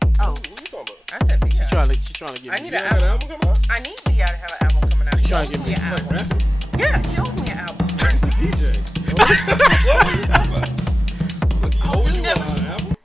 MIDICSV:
0, 0, Header, 1, 2, 480
1, 0, Start_track
1, 0, Tempo, 425532
1, 20, Time_signature, 4, 2, 24, 8
1, 14601, End_track
2, 0, Start_track
2, 0, Title_t, "Drums"
2, 19, Note_on_c, 9, 42, 72
2, 21, Note_on_c, 9, 36, 112
2, 132, Note_off_c, 9, 42, 0
2, 134, Note_off_c, 9, 36, 0
2, 162, Note_on_c, 9, 82, 77
2, 260, Note_on_c, 9, 42, 48
2, 275, Note_off_c, 9, 82, 0
2, 373, Note_off_c, 9, 42, 0
2, 403, Note_on_c, 9, 82, 52
2, 500, Note_on_c, 9, 42, 71
2, 516, Note_off_c, 9, 82, 0
2, 613, Note_off_c, 9, 42, 0
2, 643, Note_on_c, 9, 82, 80
2, 741, Note_on_c, 9, 42, 49
2, 755, Note_off_c, 9, 82, 0
2, 854, Note_off_c, 9, 42, 0
2, 981, Note_on_c, 9, 42, 72
2, 1094, Note_off_c, 9, 42, 0
2, 1221, Note_on_c, 9, 42, 48
2, 1221, Note_on_c, 9, 82, 81
2, 1334, Note_off_c, 9, 42, 0
2, 1334, Note_off_c, 9, 82, 0
2, 1362, Note_on_c, 9, 36, 94
2, 1461, Note_on_c, 9, 42, 73
2, 1475, Note_off_c, 9, 36, 0
2, 1574, Note_off_c, 9, 42, 0
2, 1602, Note_on_c, 9, 36, 57
2, 1701, Note_on_c, 9, 42, 49
2, 1715, Note_off_c, 9, 36, 0
2, 1813, Note_off_c, 9, 42, 0
2, 1940, Note_on_c, 9, 36, 111
2, 1942, Note_on_c, 9, 42, 73
2, 2053, Note_off_c, 9, 36, 0
2, 2055, Note_off_c, 9, 42, 0
2, 2083, Note_on_c, 9, 82, 78
2, 2182, Note_on_c, 9, 42, 50
2, 2196, Note_off_c, 9, 82, 0
2, 2295, Note_off_c, 9, 42, 0
2, 2323, Note_on_c, 9, 82, 52
2, 2422, Note_on_c, 9, 42, 74
2, 2436, Note_off_c, 9, 82, 0
2, 2535, Note_off_c, 9, 42, 0
2, 2563, Note_on_c, 9, 82, 76
2, 2661, Note_on_c, 9, 42, 48
2, 2676, Note_off_c, 9, 82, 0
2, 2774, Note_off_c, 9, 42, 0
2, 2901, Note_on_c, 9, 42, 72
2, 3014, Note_off_c, 9, 42, 0
2, 3142, Note_on_c, 9, 42, 50
2, 3255, Note_off_c, 9, 42, 0
2, 3283, Note_on_c, 9, 36, 97
2, 3380, Note_on_c, 9, 42, 75
2, 3395, Note_off_c, 9, 36, 0
2, 3493, Note_off_c, 9, 42, 0
2, 3620, Note_on_c, 9, 42, 48
2, 3733, Note_off_c, 9, 42, 0
2, 3860, Note_on_c, 9, 42, 76
2, 3861, Note_on_c, 9, 36, 113
2, 3973, Note_off_c, 9, 42, 0
2, 3974, Note_off_c, 9, 36, 0
2, 4003, Note_on_c, 9, 82, 76
2, 4100, Note_on_c, 9, 42, 52
2, 4116, Note_off_c, 9, 82, 0
2, 4213, Note_off_c, 9, 42, 0
2, 4243, Note_on_c, 9, 82, 50
2, 4340, Note_on_c, 9, 42, 75
2, 4356, Note_off_c, 9, 82, 0
2, 4453, Note_off_c, 9, 42, 0
2, 4482, Note_on_c, 9, 82, 75
2, 4580, Note_on_c, 9, 42, 52
2, 4581, Note_on_c, 9, 36, 59
2, 4595, Note_off_c, 9, 82, 0
2, 4693, Note_off_c, 9, 42, 0
2, 4694, Note_off_c, 9, 36, 0
2, 4819, Note_on_c, 9, 42, 76
2, 4932, Note_off_c, 9, 42, 0
2, 5058, Note_on_c, 9, 42, 52
2, 5058, Note_on_c, 9, 82, 78
2, 5171, Note_off_c, 9, 42, 0
2, 5171, Note_off_c, 9, 82, 0
2, 5203, Note_on_c, 9, 36, 98
2, 5298, Note_on_c, 9, 42, 78
2, 5315, Note_off_c, 9, 36, 0
2, 5411, Note_off_c, 9, 42, 0
2, 5442, Note_on_c, 9, 36, 57
2, 5538, Note_on_c, 9, 42, 51
2, 5555, Note_off_c, 9, 36, 0
2, 5651, Note_off_c, 9, 42, 0
2, 5776, Note_on_c, 9, 42, 78
2, 5780, Note_on_c, 9, 36, 115
2, 5889, Note_off_c, 9, 42, 0
2, 5893, Note_off_c, 9, 36, 0
2, 5919, Note_on_c, 9, 82, 71
2, 5923, Note_on_c, 9, 62, 54
2, 6018, Note_on_c, 9, 42, 53
2, 6032, Note_off_c, 9, 82, 0
2, 6035, Note_off_c, 9, 62, 0
2, 6131, Note_off_c, 9, 42, 0
2, 6160, Note_on_c, 9, 82, 48
2, 6248, Note_on_c, 9, 62, 81
2, 6258, Note_on_c, 9, 42, 77
2, 6273, Note_off_c, 9, 82, 0
2, 6361, Note_off_c, 9, 62, 0
2, 6371, Note_off_c, 9, 42, 0
2, 6395, Note_on_c, 9, 63, 59
2, 6399, Note_on_c, 9, 82, 72
2, 6497, Note_on_c, 9, 42, 53
2, 6505, Note_off_c, 9, 63, 0
2, 6505, Note_on_c, 9, 63, 66
2, 6512, Note_off_c, 9, 82, 0
2, 6610, Note_off_c, 9, 42, 0
2, 6618, Note_off_c, 9, 63, 0
2, 6737, Note_on_c, 9, 42, 82
2, 6737, Note_on_c, 9, 62, 53
2, 6850, Note_off_c, 9, 42, 0
2, 6850, Note_off_c, 9, 62, 0
2, 6886, Note_on_c, 9, 63, 67
2, 6977, Note_on_c, 9, 42, 54
2, 6999, Note_off_c, 9, 63, 0
2, 7090, Note_off_c, 9, 42, 0
2, 7118, Note_on_c, 9, 62, 75
2, 7122, Note_on_c, 9, 36, 101
2, 7218, Note_on_c, 9, 42, 80
2, 7231, Note_off_c, 9, 62, 0
2, 7235, Note_off_c, 9, 36, 0
2, 7331, Note_off_c, 9, 42, 0
2, 7459, Note_on_c, 9, 42, 52
2, 7572, Note_off_c, 9, 42, 0
2, 7591, Note_on_c, 9, 63, 56
2, 7597, Note_on_c, 9, 62, 51
2, 7607, Note_on_c, 9, 64, 99
2, 7699, Note_on_c, 9, 42, 79
2, 7700, Note_on_c, 9, 36, 123
2, 7704, Note_off_c, 9, 63, 0
2, 7710, Note_off_c, 9, 62, 0
2, 7720, Note_off_c, 9, 64, 0
2, 7811, Note_off_c, 9, 42, 0
2, 7813, Note_off_c, 9, 36, 0
2, 7842, Note_on_c, 9, 82, 71
2, 7843, Note_on_c, 9, 64, 81
2, 7940, Note_on_c, 9, 42, 55
2, 7946, Note_on_c, 9, 62, 74
2, 7954, Note_off_c, 9, 82, 0
2, 7955, Note_off_c, 9, 64, 0
2, 8053, Note_off_c, 9, 42, 0
2, 8058, Note_off_c, 9, 62, 0
2, 8083, Note_on_c, 9, 82, 49
2, 8094, Note_on_c, 9, 64, 83
2, 8180, Note_on_c, 9, 42, 78
2, 8196, Note_off_c, 9, 82, 0
2, 8206, Note_off_c, 9, 64, 0
2, 8293, Note_off_c, 9, 42, 0
2, 8317, Note_on_c, 9, 63, 67
2, 8322, Note_on_c, 9, 82, 73
2, 8421, Note_on_c, 9, 42, 54
2, 8422, Note_off_c, 9, 63, 0
2, 8422, Note_on_c, 9, 63, 70
2, 8427, Note_on_c, 9, 62, 51
2, 8435, Note_off_c, 9, 82, 0
2, 8534, Note_off_c, 9, 42, 0
2, 8535, Note_off_c, 9, 63, 0
2, 8539, Note_off_c, 9, 62, 0
2, 8660, Note_on_c, 9, 42, 79
2, 8773, Note_off_c, 9, 42, 0
2, 8794, Note_on_c, 9, 62, 74
2, 8806, Note_on_c, 9, 63, 67
2, 8900, Note_on_c, 9, 42, 54
2, 8900, Note_on_c, 9, 82, 73
2, 8907, Note_off_c, 9, 62, 0
2, 8919, Note_off_c, 9, 63, 0
2, 9013, Note_off_c, 9, 42, 0
2, 9013, Note_off_c, 9, 82, 0
2, 9043, Note_on_c, 9, 36, 103
2, 9140, Note_on_c, 9, 42, 80
2, 9156, Note_off_c, 9, 36, 0
2, 9253, Note_off_c, 9, 42, 0
2, 9281, Note_on_c, 9, 62, 51
2, 9283, Note_on_c, 9, 36, 60
2, 9379, Note_on_c, 9, 42, 54
2, 9394, Note_off_c, 9, 62, 0
2, 9396, Note_off_c, 9, 36, 0
2, 9492, Note_off_c, 9, 42, 0
2, 9519, Note_on_c, 9, 63, 60
2, 9617, Note_on_c, 9, 62, 74
2, 9620, Note_on_c, 9, 42, 77
2, 9621, Note_on_c, 9, 36, 122
2, 9632, Note_off_c, 9, 63, 0
2, 9730, Note_off_c, 9, 62, 0
2, 9733, Note_off_c, 9, 42, 0
2, 9734, Note_off_c, 9, 36, 0
2, 9761, Note_on_c, 9, 82, 72
2, 9860, Note_on_c, 9, 42, 53
2, 9874, Note_off_c, 9, 82, 0
2, 9973, Note_off_c, 9, 42, 0
2, 10001, Note_on_c, 9, 82, 47
2, 10100, Note_on_c, 9, 42, 74
2, 10107, Note_on_c, 9, 62, 53
2, 10114, Note_off_c, 9, 82, 0
2, 10213, Note_off_c, 9, 42, 0
2, 10220, Note_off_c, 9, 62, 0
2, 10239, Note_on_c, 9, 63, 68
2, 10242, Note_on_c, 9, 82, 74
2, 10341, Note_on_c, 9, 42, 53
2, 10342, Note_off_c, 9, 63, 0
2, 10342, Note_on_c, 9, 63, 63
2, 10355, Note_off_c, 9, 82, 0
2, 10453, Note_off_c, 9, 42, 0
2, 10455, Note_off_c, 9, 63, 0
2, 10487, Note_on_c, 9, 62, 73
2, 10581, Note_on_c, 9, 42, 77
2, 10600, Note_off_c, 9, 62, 0
2, 10693, Note_off_c, 9, 42, 0
2, 10726, Note_on_c, 9, 63, 61
2, 10820, Note_on_c, 9, 42, 51
2, 10839, Note_off_c, 9, 63, 0
2, 10933, Note_off_c, 9, 42, 0
2, 10963, Note_on_c, 9, 36, 109
2, 10966, Note_on_c, 9, 62, 51
2, 11061, Note_on_c, 9, 42, 77
2, 11076, Note_off_c, 9, 36, 0
2, 11079, Note_off_c, 9, 62, 0
2, 11174, Note_off_c, 9, 42, 0
2, 11300, Note_on_c, 9, 42, 52
2, 11302, Note_on_c, 9, 62, 68
2, 11413, Note_off_c, 9, 42, 0
2, 11415, Note_off_c, 9, 62, 0
2, 11436, Note_on_c, 9, 64, 86
2, 11447, Note_on_c, 9, 63, 59
2, 11539, Note_on_c, 9, 42, 75
2, 11541, Note_on_c, 9, 36, 124
2, 11549, Note_off_c, 9, 64, 0
2, 11560, Note_off_c, 9, 63, 0
2, 11652, Note_off_c, 9, 42, 0
2, 11654, Note_off_c, 9, 36, 0
2, 11675, Note_on_c, 9, 64, 75
2, 11683, Note_on_c, 9, 82, 76
2, 11781, Note_on_c, 9, 42, 51
2, 11781, Note_on_c, 9, 62, 44
2, 11788, Note_off_c, 9, 64, 0
2, 11795, Note_off_c, 9, 82, 0
2, 11893, Note_off_c, 9, 42, 0
2, 11894, Note_off_c, 9, 62, 0
2, 11919, Note_on_c, 9, 64, 74
2, 11923, Note_on_c, 9, 82, 52
2, 12021, Note_on_c, 9, 42, 74
2, 12031, Note_off_c, 9, 64, 0
2, 12036, Note_off_c, 9, 82, 0
2, 12134, Note_off_c, 9, 42, 0
2, 12160, Note_on_c, 9, 63, 62
2, 12162, Note_on_c, 9, 82, 75
2, 12166, Note_on_c, 9, 62, 70
2, 12256, Note_off_c, 9, 63, 0
2, 12256, Note_on_c, 9, 63, 66
2, 12261, Note_on_c, 9, 36, 62
2, 12261, Note_on_c, 9, 42, 50
2, 12275, Note_off_c, 9, 82, 0
2, 12279, Note_off_c, 9, 62, 0
2, 12369, Note_off_c, 9, 63, 0
2, 12373, Note_off_c, 9, 36, 0
2, 12374, Note_off_c, 9, 42, 0
2, 12499, Note_on_c, 9, 42, 74
2, 12612, Note_off_c, 9, 42, 0
2, 12636, Note_on_c, 9, 63, 63
2, 12643, Note_on_c, 9, 62, 41
2, 12741, Note_on_c, 9, 42, 51
2, 12741, Note_on_c, 9, 82, 80
2, 12748, Note_off_c, 9, 63, 0
2, 12756, Note_off_c, 9, 62, 0
2, 12854, Note_off_c, 9, 42, 0
2, 12854, Note_off_c, 9, 82, 0
2, 12883, Note_on_c, 9, 36, 106
2, 12980, Note_on_c, 9, 42, 76
2, 12980, Note_on_c, 9, 62, 73
2, 12996, Note_off_c, 9, 36, 0
2, 13092, Note_off_c, 9, 62, 0
2, 13093, Note_off_c, 9, 42, 0
2, 13123, Note_on_c, 9, 36, 61
2, 13221, Note_on_c, 9, 42, 50
2, 13236, Note_off_c, 9, 36, 0
2, 13334, Note_off_c, 9, 42, 0
2, 13364, Note_on_c, 9, 63, 56
2, 13461, Note_on_c, 9, 36, 116
2, 13461, Note_on_c, 9, 42, 72
2, 13476, Note_off_c, 9, 63, 0
2, 13574, Note_off_c, 9, 36, 0
2, 13574, Note_off_c, 9, 42, 0
2, 13604, Note_on_c, 9, 62, 52
2, 13604, Note_on_c, 9, 82, 76
2, 13700, Note_on_c, 9, 42, 51
2, 13716, Note_off_c, 9, 82, 0
2, 13717, Note_off_c, 9, 62, 0
2, 13813, Note_off_c, 9, 42, 0
2, 13843, Note_on_c, 9, 82, 52
2, 13940, Note_on_c, 9, 62, 78
2, 13941, Note_on_c, 9, 42, 71
2, 13956, Note_off_c, 9, 82, 0
2, 14053, Note_off_c, 9, 62, 0
2, 14054, Note_off_c, 9, 42, 0
2, 14079, Note_on_c, 9, 63, 62
2, 14081, Note_on_c, 9, 82, 80
2, 14174, Note_off_c, 9, 63, 0
2, 14174, Note_on_c, 9, 63, 61
2, 14180, Note_on_c, 9, 42, 49
2, 14194, Note_off_c, 9, 82, 0
2, 14286, Note_off_c, 9, 63, 0
2, 14293, Note_off_c, 9, 42, 0
2, 14420, Note_on_c, 9, 62, 49
2, 14422, Note_on_c, 9, 42, 74
2, 14533, Note_off_c, 9, 62, 0
2, 14535, Note_off_c, 9, 42, 0
2, 14559, Note_on_c, 9, 63, 60
2, 14601, Note_off_c, 9, 63, 0
2, 14601, End_track
0, 0, End_of_file